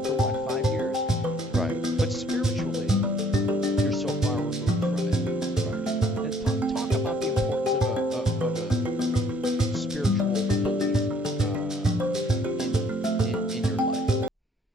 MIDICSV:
0, 0, Header, 1, 4, 480
1, 0, Start_track
1, 0, Tempo, 298805
1, 1751, Time_signature, 12, 3, 24, 8
1, 22939, End_track
2, 0, Start_track
2, 0, Title_t, "Kalimba"
2, 0, Program_c, 0, 108
2, 0, Note_on_c, 0, 72, 80
2, 0, Note_on_c, 0, 79, 67
2, 311, Note_off_c, 0, 72, 0
2, 318, Note_on_c, 0, 81, 65
2, 549, Note_off_c, 0, 79, 0
2, 551, Note_on_c, 0, 72, 80
2, 1014, Note_off_c, 0, 81, 0
2, 1031, Note_off_c, 0, 72, 0
2, 1033, Note_on_c, 0, 81, 68
2, 1279, Note_on_c, 0, 72, 78
2, 1752, Note_off_c, 0, 81, 0
2, 1755, Note_off_c, 0, 72, 0
2, 1997, Note_on_c, 0, 71, 70
2, 2001, Note_on_c, 0, 52, 81
2, 2477, Note_off_c, 0, 52, 0
2, 2480, Note_on_c, 0, 64, 62
2, 2707, Note_off_c, 0, 64, 0
2, 2709, Note_off_c, 0, 71, 0
2, 2726, Note_on_c, 0, 64, 89
2, 2728, Note_on_c, 0, 71, 70
2, 3195, Note_on_c, 0, 72, 65
2, 3199, Note_off_c, 0, 64, 0
2, 3440, Note_off_c, 0, 71, 0
2, 3447, Note_on_c, 0, 64, 82
2, 3914, Note_off_c, 0, 72, 0
2, 3920, Note_off_c, 0, 64, 0
2, 3933, Note_on_c, 0, 72, 65
2, 4168, Note_on_c, 0, 64, 85
2, 4641, Note_off_c, 0, 64, 0
2, 4643, Note_off_c, 0, 72, 0
2, 4868, Note_on_c, 0, 55, 92
2, 4872, Note_on_c, 0, 74, 72
2, 5350, Note_off_c, 0, 55, 0
2, 5360, Note_on_c, 0, 67, 67
2, 5575, Note_off_c, 0, 67, 0
2, 5575, Note_off_c, 0, 74, 0
2, 5595, Note_on_c, 0, 67, 90
2, 5595, Note_on_c, 0, 74, 67
2, 6046, Note_off_c, 0, 74, 0
2, 6065, Note_on_c, 0, 74, 70
2, 6074, Note_off_c, 0, 67, 0
2, 6313, Note_on_c, 0, 50, 79
2, 6549, Note_off_c, 0, 74, 0
2, 6793, Note_off_c, 0, 50, 0
2, 6800, Note_on_c, 0, 71, 71
2, 7031, Note_on_c, 0, 62, 82
2, 7480, Note_off_c, 0, 62, 0
2, 7499, Note_on_c, 0, 62, 60
2, 7516, Note_off_c, 0, 71, 0
2, 7747, Note_on_c, 0, 53, 86
2, 7753, Note_on_c, 0, 72, 75
2, 7986, Note_off_c, 0, 62, 0
2, 8230, Note_off_c, 0, 53, 0
2, 8238, Note_on_c, 0, 65, 64
2, 8440, Note_off_c, 0, 65, 0
2, 8442, Note_off_c, 0, 72, 0
2, 8460, Note_on_c, 0, 65, 86
2, 8462, Note_on_c, 0, 72, 74
2, 8936, Note_off_c, 0, 72, 0
2, 8946, Note_off_c, 0, 65, 0
2, 8955, Note_on_c, 0, 72, 74
2, 9199, Note_on_c, 0, 57, 84
2, 9433, Note_off_c, 0, 72, 0
2, 9675, Note_off_c, 0, 57, 0
2, 9683, Note_on_c, 0, 77, 76
2, 9914, Note_on_c, 0, 69, 84
2, 10380, Note_off_c, 0, 69, 0
2, 10397, Note_off_c, 0, 77, 0
2, 10399, Note_on_c, 0, 69, 68
2, 10632, Note_on_c, 0, 60, 85
2, 10635, Note_on_c, 0, 79, 80
2, 10875, Note_off_c, 0, 69, 0
2, 11112, Note_off_c, 0, 60, 0
2, 11117, Note_on_c, 0, 72, 75
2, 11333, Note_off_c, 0, 79, 0
2, 11338, Note_off_c, 0, 72, 0
2, 11353, Note_on_c, 0, 79, 69
2, 11358, Note_on_c, 0, 72, 91
2, 11816, Note_off_c, 0, 79, 0
2, 11835, Note_off_c, 0, 72, 0
2, 11835, Note_on_c, 0, 79, 73
2, 12075, Note_on_c, 0, 72, 90
2, 12553, Note_off_c, 0, 72, 0
2, 12553, Note_off_c, 0, 79, 0
2, 12553, Note_on_c, 0, 81, 70
2, 12794, Note_on_c, 0, 72, 90
2, 13248, Note_off_c, 0, 72, 0
2, 13267, Note_on_c, 0, 72, 65
2, 13272, Note_off_c, 0, 81, 0
2, 13505, Note_on_c, 0, 52, 92
2, 13511, Note_on_c, 0, 71, 75
2, 13750, Note_off_c, 0, 72, 0
2, 13981, Note_on_c, 0, 64, 68
2, 13988, Note_off_c, 0, 52, 0
2, 14202, Note_off_c, 0, 71, 0
2, 14206, Note_off_c, 0, 64, 0
2, 14222, Note_on_c, 0, 71, 70
2, 14226, Note_on_c, 0, 64, 88
2, 14686, Note_off_c, 0, 71, 0
2, 14705, Note_on_c, 0, 71, 69
2, 14709, Note_off_c, 0, 64, 0
2, 14929, Note_on_c, 0, 64, 81
2, 15420, Note_on_c, 0, 72, 68
2, 15421, Note_off_c, 0, 64, 0
2, 15429, Note_off_c, 0, 71, 0
2, 15661, Note_on_c, 0, 64, 83
2, 16109, Note_off_c, 0, 64, 0
2, 16129, Note_on_c, 0, 64, 62
2, 16146, Note_off_c, 0, 72, 0
2, 16376, Note_on_c, 0, 55, 83
2, 16377, Note_on_c, 0, 74, 70
2, 16621, Note_off_c, 0, 64, 0
2, 16854, Note_on_c, 0, 67, 63
2, 16864, Note_off_c, 0, 55, 0
2, 17090, Note_off_c, 0, 74, 0
2, 17091, Note_off_c, 0, 67, 0
2, 17109, Note_on_c, 0, 74, 74
2, 17110, Note_on_c, 0, 67, 79
2, 17573, Note_off_c, 0, 74, 0
2, 17592, Note_off_c, 0, 67, 0
2, 17592, Note_on_c, 0, 74, 69
2, 17840, Note_on_c, 0, 50, 79
2, 18073, Note_off_c, 0, 74, 0
2, 18317, Note_off_c, 0, 50, 0
2, 18327, Note_on_c, 0, 71, 74
2, 18552, Note_on_c, 0, 62, 84
2, 19013, Note_off_c, 0, 62, 0
2, 19032, Note_on_c, 0, 62, 67
2, 19040, Note_off_c, 0, 71, 0
2, 19282, Note_on_c, 0, 72, 74
2, 19284, Note_on_c, 0, 53, 83
2, 19513, Note_off_c, 0, 62, 0
2, 19758, Note_on_c, 0, 65, 69
2, 19759, Note_off_c, 0, 53, 0
2, 19970, Note_off_c, 0, 72, 0
2, 19972, Note_off_c, 0, 65, 0
2, 19990, Note_on_c, 0, 72, 69
2, 19991, Note_on_c, 0, 65, 86
2, 20449, Note_off_c, 0, 72, 0
2, 20468, Note_on_c, 0, 72, 72
2, 20472, Note_off_c, 0, 65, 0
2, 20710, Note_on_c, 0, 57, 80
2, 20951, Note_off_c, 0, 72, 0
2, 21191, Note_off_c, 0, 57, 0
2, 21195, Note_on_c, 0, 77, 76
2, 21425, Note_on_c, 0, 69, 86
2, 21895, Note_off_c, 0, 69, 0
2, 21914, Note_off_c, 0, 77, 0
2, 21914, Note_on_c, 0, 69, 66
2, 22146, Note_on_c, 0, 79, 77
2, 22148, Note_on_c, 0, 60, 86
2, 22393, Note_off_c, 0, 69, 0
2, 22630, Note_off_c, 0, 60, 0
2, 22630, Note_on_c, 0, 72, 69
2, 22838, Note_off_c, 0, 79, 0
2, 22843, Note_off_c, 0, 72, 0
2, 22858, Note_on_c, 0, 79, 66
2, 22863, Note_on_c, 0, 72, 90
2, 22939, Note_off_c, 0, 72, 0
2, 22939, Note_off_c, 0, 79, 0
2, 22939, End_track
3, 0, Start_track
3, 0, Title_t, "Kalimba"
3, 0, Program_c, 1, 108
3, 0, Note_on_c, 1, 74, 60
3, 78, Note_on_c, 1, 72, 65
3, 82, Note_on_c, 1, 67, 89
3, 302, Note_on_c, 1, 79, 73
3, 543, Note_off_c, 1, 74, 0
3, 556, Note_off_c, 1, 67, 0
3, 790, Note_on_c, 1, 67, 86
3, 793, Note_on_c, 1, 74, 73
3, 794, Note_off_c, 1, 72, 0
3, 1027, Note_off_c, 1, 79, 0
3, 1027, Note_on_c, 1, 72, 64
3, 1270, Note_off_c, 1, 67, 0
3, 1273, Note_on_c, 1, 60, 80
3, 1512, Note_off_c, 1, 74, 0
3, 1515, Note_on_c, 1, 79, 65
3, 1745, Note_on_c, 1, 52, 85
3, 1749, Note_off_c, 1, 72, 0
3, 1752, Note_off_c, 1, 60, 0
3, 1993, Note_off_c, 1, 79, 0
3, 1994, Note_on_c, 1, 71, 69
3, 2229, Note_off_c, 1, 52, 0
3, 2233, Note_on_c, 1, 64, 59
3, 2473, Note_on_c, 1, 59, 81
3, 2713, Note_off_c, 1, 71, 0
3, 2722, Note_on_c, 1, 65, 59
3, 2933, Note_off_c, 1, 64, 0
3, 2934, Note_off_c, 1, 59, 0
3, 2952, Note_on_c, 1, 64, 72
3, 2953, Note_on_c, 1, 59, 78
3, 3197, Note_on_c, 1, 71, 66
3, 3433, Note_off_c, 1, 59, 0
3, 3437, Note_off_c, 1, 65, 0
3, 3672, Note_off_c, 1, 64, 0
3, 3676, Note_on_c, 1, 59, 86
3, 3677, Note_on_c, 1, 65, 71
3, 3915, Note_off_c, 1, 71, 0
3, 4153, Note_on_c, 1, 52, 81
3, 4154, Note_off_c, 1, 59, 0
3, 4395, Note_off_c, 1, 65, 0
3, 4405, Note_on_c, 1, 71, 62
3, 4633, Note_off_c, 1, 52, 0
3, 4649, Note_on_c, 1, 55, 90
3, 4879, Note_off_c, 1, 71, 0
3, 5121, Note_off_c, 1, 55, 0
3, 5125, Note_on_c, 1, 69, 58
3, 5361, Note_on_c, 1, 62, 85
3, 5582, Note_off_c, 1, 69, 0
3, 5602, Note_on_c, 1, 69, 69
3, 5815, Note_off_c, 1, 62, 0
3, 5834, Note_on_c, 1, 62, 85
3, 6056, Note_off_c, 1, 62, 0
3, 6075, Note_on_c, 1, 62, 75
3, 6317, Note_off_c, 1, 69, 0
3, 6558, Note_on_c, 1, 69, 74
3, 6560, Note_on_c, 1, 50, 84
3, 6773, Note_off_c, 1, 62, 0
3, 6792, Note_on_c, 1, 62, 72
3, 7026, Note_off_c, 1, 50, 0
3, 7045, Note_on_c, 1, 50, 78
3, 7275, Note_off_c, 1, 69, 0
3, 7512, Note_off_c, 1, 62, 0
3, 7519, Note_off_c, 1, 50, 0
3, 7527, Note_on_c, 1, 53, 90
3, 7749, Note_on_c, 1, 72, 68
3, 7999, Note_off_c, 1, 53, 0
3, 8005, Note_on_c, 1, 67, 65
3, 8234, Note_on_c, 1, 60, 89
3, 8442, Note_off_c, 1, 67, 0
3, 8462, Note_on_c, 1, 67, 63
3, 8470, Note_off_c, 1, 72, 0
3, 8689, Note_off_c, 1, 60, 0
3, 8708, Note_on_c, 1, 60, 84
3, 8942, Note_on_c, 1, 69, 71
3, 8950, Note_off_c, 1, 60, 0
3, 9187, Note_off_c, 1, 67, 0
3, 9416, Note_on_c, 1, 57, 83
3, 9420, Note_on_c, 1, 76, 71
3, 9653, Note_off_c, 1, 69, 0
3, 9672, Note_on_c, 1, 69, 72
3, 9881, Note_off_c, 1, 57, 0
3, 9901, Note_on_c, 1, 57, 84
3, 10146, Note_off_c, 1, 76, 0
3, 10382, Note_on_c, 1, 60, 94
3, 10386, Note_off_c, 1, 57, 0
3, 10392, Note_off_c, 1, 69, 0
3, 10853, Note_on_c, 1, 74, 64
3, 10867, Note_off_c, 1, 60, 0
3, 11089, Note_on_c, 1, 67, 88
3, 11319, Note_off_c, 1, 74, 0
3, 11338, Note_on_c, 1, 74, 69
3, 11571, Note_off_c, 1, 67, 0
3, 11591, Note_on_c, 1, 67, 82
3, 11828, Note_on_c, 1, 72, 76
3, 12065, Note_off_c, 1, 74, 0
3, 12071, Note_off_c, 1, 67, 0
3, 12306, Note_on_c, 1, 67, 92
3, 12310, Note_on_c, 1, 79, 70
3, 12528, Note_off_c, 1, 72, 0
3, 12548, Note_on_c, 1, 72, 74
3, 12789, Note_off_c, 1, 67, 0
3, 12795, Note_on_c, 1, 60, 82
3, 13031, Note_off_c, 1, 79, 0
3, 13269, Note_on_c, 1, 52, 89
3, 13270, Note_off_c, 1, 72, 0
3, 13273, Note_off_c, 1, 60, 0
3, 13512, Note_on_c, 1, 71, 74
3, 13749, Note_on_c, 1, 65, 65
3, 13750, Note_off_c, 1, 52, 0
3, 13977, Note_on_c, 1, 59, 86
3, 14207, Note_off_c, 1, 65, 0
3, 14226, Note_on_c, 1, 65, 71
3, 14232, Note_off_c, 1, 71, 0
3, 14427, Note_off_c, 1, 59, 0
3, 14446, Note_on_c, 1, 59, 86
3, 14679, Note_on_c, 1, 64, 72
3, 14939, Note_off_c, 1, 59, 0
3, 14949, Note_off_c, 1, 65, 0
3, 15157, Note_on_c, 1, 71, 73
3, 15161, Note_on_c, 1, 59, 78
3, 15387, Note_off_c, 1, 64, 0
3, 15406, Note_on_c, 1, 64, 69
3, 15651, Note_on_c, 1, 52, 77
3, 15657, Note_off_c, 1, 59, 0
3, 15895, Note_off_c, 1, 71, 0
3, 16139, Note_off_c, 1, 64, 0
3, 16142, Note_off_c, 1, 52, 0
3, 16147, Note_on_c, 1, 55, 87
3, 16385, Note_on_c, 1, 74, 72
3, 16629, Note_on_c, 1, 69, 68
3, 16630, Note_off_c, 1, 55, 0
3, 16867, Note_on_c, 1, 62, 89
3, 17092, Note_off_c, 1, 69, 0
3, 17109, Note_off_c, 1, 74, 0
3, 17111, Note_on_c, 1, 69, 66
3, 17350, Note_off_c, 1, 62, 0
3, 17366, Note_on_c, 1, 62, 84
3, 17568, Note_off_c, 1, 62, 0
3, 17587, Note_on_c, 1, 62, 67
3, 17832, Note_off_c, 1, 69, 0
3, 18069, Note_on_c, 1, 69, 74
3, 18071, Note_on_c, 1, 50, 90
3, 18287, Note_off_c, 1, 62, 0
3, 18306, Note_on_c, 1, 62, 68
3, 18527, Note_off_c, 1, 50, 0
3, 18546, Note_on_c, 1, 50, 78
3, 18791, Note_off_c, 1, 69, 0
3, 19030, Note_off_c, 1, 50, 0
3, 19030, Note_off_c, 1, 62, 0
3, 19051, Note_on_c, 1, 53, 94
3, 19276, Note_on_c, 1, 72, 74
3, 19518, Note_on_c, 1, 67, 60
3, 19522, Note_off_c, 1, 53, 0
3, 19758, Note_on_c, 1, 60, 83
3, 19978, Note_off_c, 1, 67, 0
3, 19995, Note_off_c, 1, 72, 0
3, 19997, Note_on_c, 1, 67, 63
3, 20215, Note_off_c, 1, 60, 0
3, 20234, Note_on_c, 1, 60, 91
3, 20474, Note_off_c, 1, 60, 0
3, 20477, Note_on_c, 1, 69, 78
3, 20715, Note_off_c, 1, 67, 0
3, 20948, Note_on_c, 1, 76, 80
3, 20949, Note_on_c, 1, 57, 89
3, 21182, Note_off_c, 1, 69, 0
3, 21201, Note_on_c, 1, 69, 78
3, 21406, Note_off_c, 1, 57, 0
3, 21425, Note_on_c, 1, 57, 84
3, 21671, Note_off_c, 1, 76, 0
3, 21907, Note_on_c, 1, 60, 88
3, 21909, Note_off_c, 1, 57, 0
3, 21917, Note_off_c, 1, 69, 0
3, 22146, Note_on_c, 1, 79, 76
3, 22383, Note_on_c, 1, 74, 65
3, 22390, Note_off_c, 1, 60, 0
3, 22625, Note_on_c, 1, 67, 90
3, 22829, Note_off_c, 1, 74, 0
3, 22848, Note_on_c, 1, 74, 61
3, 22869, Note_off_c, 1, 79, 0
3, 22939, Note_off_c, 1, 67, 0
3, 22939, Note_off_c, 1, 74, 0
3, 22939, End_track
4, 0, Start_track
4, 0, Title_t, "Shekere"
4, 61, Note_on_c, 9, 82, 60
4, 222, Note_off_c, 9, 82, 0
4, 308, Note_on_c, 9, 82, 83
4, 469, Note_off_c, 9, 82, 0
4, 794, Note_on_c, 9, 82, 62
4, 954, Note_off_c, 9, 82, 0
4, 1027, Note_on_c, 9, 82, 81
4, 1188, Note_off_c, 9, 82, 0
4, 1515, Note_on_c, 9, 82, 57
4, 1675, Note_off_c, 9, 82, 0
4, 1754, Note_on_c, 9, 82, 87
4, 1914, Note_off_c, 9, 82, 0
4, 2229, Note_on_c, 9, 82, 59
4, 2389, Note_off_c, 9, 82, 0
4, 2474, Note_on_c, 9, 82, 73
4, 2635, Note_off_c, 9, 82, 0
4, 2958, Note_on_c, 9, 82, 64
4, 3118, Note_off_c, 9, 82, 0
4, 3192, Note_on_c, 9, 82, 83
4, 3353, Note_off_c, 9, 82, 0
4, 3680, Note_on_c, 9, 82, 62
4, 3841, Note_off_c, 9, 82, 0
4, 3919, Note_on_c, 9, 82, 86
4, 4079, Note_off_c, 9, 82, 0
4, 4398, Note_on_c, 9, 82, 59
4, 4559, Note_off_c, 9, 82, 0
4, 4639, Note_on_c, 9, 82, 89
4, 4800, Note_off_c, 9, 82, 0
4, 5110, Note_on_c, 9, 82, 60
4, 5270, Note_off_c, 9, 82, 0
4, 5353, Note_on_c, 9, 82, 76
4, 5514, Note_off_c, 9, 82, 0
4, 5829, Note_on_c, 9, 82, 60
4, 5989, Note_off_c, 9, 82, 0
4, 6070, Note_on_c, 9, 82, 74
4, 6231, Note_off_c, 9, 82, 0
4, 6549, Note_on_c, 9, 82, 52
4, 6709, Note_off_c, 9, 82, 0
4, 6783, Note_on_c, 9, 82, 77
4, 6944, Note_off_c, 9, 82, 0
4, 7264, Note_on_c, 9, 82, 47
4, 7424, Note_off_c, 9, 82, 0
4, 7500, Note_on_c, 9, 82, 70
4, 7661, Note_off_c, 9, 82, 0
4, 7985, Note_on_c, 9, 82, 51
4, 8146, Note_off_c, 9, 82, 0
4, 8232, Note_on_c, 9, 82, 76
4, 8393, Note_off_c, 9, 82, 0
4, 8704, Note_on_c, 9, 82, 60
4, 8864, Note_off_c, 9, 82, 0
4, 8947, Note_on_c, 9, 82, 81
4, 9107, Note_off_c, 9, 82, 0
4, 9428, Note_on_c, 9, 82, 61
4, 9589, Note_off_c, 9, 82, 0
4, 9664, Note_on_c, 9, 82, 81
4, 9824, Note_off_c, 9, 82, 0
4, 10147, Note_on_c, 9, 82, 50
4, 10308, Note_off_c, 9, 82, 0
4, 10387, Note_on_c, 9, 82, 73
4, 10548, Note_off_c, 9, 82, 0
4, 10870, Note_on_c, 9, 82, 57
4, 11031, Note_off_c, 9, 82, 0
4, 11107, Note_on_c, 9, 82, 79
4, 11268, Note_off_c, 9, 82, 0
4, 11590, Note_on_c, 9, 82, 60
4, 11751, Note_off_c, 9, 82, 0
4, 11835, Note_on_c, 9, 82, 74
4, 11996, Note_off_c, 9, 82, 0
4, 12314, Note_on_c, 9, 82, 55
4, 12474, Note_off_c, 9, 82, 0
4, 12547, Note_on_c, 9, 82, 77
4, 12708, Note_off_c, 9, 82, 0
4, 13026, Note_on_c, 9, 82, 47
4, 13187, Note_off_c, 9, 82, 0
4, 13267, Note_on_c, 9, 82, 69
4, 13428, Note_off_c, 9, 82, 0
4, 13747, Note_on_c, 9, 82, 57
4, 13908, Note_off_c, 9, 82, 0
4, 13991, Note_on_c, 9, 82, 67
4, 14152, Note_off_c, 9, 82, 0
4, 14472, Note_on_c, 9, 82, 56
4, 14633, Note_off_c, 9, 82, 0
4, 14710, Note_on_c, 9, 82, 74
4, 14870, Note_off_c, 9, 82, 0
4, 15180, Note_on_c, 9, 82, 63
4, 15341, Note_off_c, 9, 82, 0
4, 15422, Note_on_c, 9, 82, 84
4, 15583, Note_off_c, 9, 82, 0
4, 15904, Note_on_c, 9, 82, 57
4, 16064, Note_off_c, 9, 82, 0
4, 16133, Note_on_c, 9, 82, 85
4, 16294, Note_off_c, 9, 82, 0
4, 16627, Note_on_c, 9, 82, 52
4, 16788, Note_off_c, 9, 82, 0
4, 16871, Note_on_c, 9, 82, 71
4, 17032, Note_off_c, 9, 82, 0
4, 17352, Note_on_c, 9, 82, 59
4, 17512, Note_off_c, 9, 82, 0
4, 17582, Note_on_c, 9, 82, 80
4, 17743, Note_off_c, 9, 82, 0
4, 18076, Note_on_c, 9, 82, 63
4, 18236, Note_off_c, 9, 82, 0
4, 18305, Note_on_c, 9, 82, 80
4, 18466, Note_off_c, 9, 82, 0
4, 18803, Note_on_c, 9, 82, 59
4, 18964, Note_off_c, 9, 82, 0
4, 19030, Note_on_c, 9, 82, 83
4, 19191, Note_off_c, 9, 82, 0
4, 19508, Note_on_c, 9, 82, 58
4, 19669, Note_off_c, 9, 82, 0
4, 19749, Note_on_c, 9, 82, 81
4, 19910, Note_off_c, 9, 82, 0
4, 20232, Note_on_c, 9, 82, 61
4, 20393, Note_off_c, 9, 82, 0
4, 20463, Note_on_c, 9, 82, 79
4, 20623, Note_off_c, 9, 82, 0
4, 20952, Note_on_c, 9, 82, 60
4, 21112, Note_off_c, 9, 82, 0
4, 21197, Note_on_c, 9, 82, 76
4, 21357, Note_off_c, 9, 82, 0
4, 21671, Note_on_c, 9, 82, 55
4, 21832, Note_off_c, 9, 82, 0
4, 21908, Note_on_c, 9, 82, 72
4, 22068, Note_off_c, 9, 82, 0
4, 22386, Note_on_c, 9, 82, 56
4, 22547, Note_off_c, 9, 82, 0
4, 22623, Note_on_c, 9, 82, 80
4, 22783, Note_off_c, 9, 82, 0
4, 22939, End_track
0, 0, End_of_file